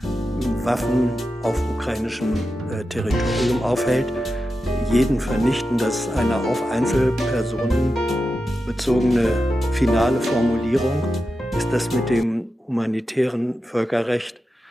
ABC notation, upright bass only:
X:1
M:4/4
L:1/8
Q:"Swing" 1/4=157
K:Gm
V:1 name="Upright bass" clef=bass
G,,,3 F,,, B,,,4 | D,,4 F,,4 | [K:Bb] B,,,3 F,, F,,,2 _G,,,2 | F,,,4 B,,,4 |
E,,4 B,,,3 A,, | D,,3 A,,, G,,,4 | C,,4 E,,4 | F,,2- (3F,, E,, _C,, B,,,4 |]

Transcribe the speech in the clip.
Waffen auf ukrainischem äh, Territorium aufhält, jeden vernichten. Das ist eine auf Einzelpersonen bezogene finale Formulierung. Ist das mit dem humanitären Völkerrecht,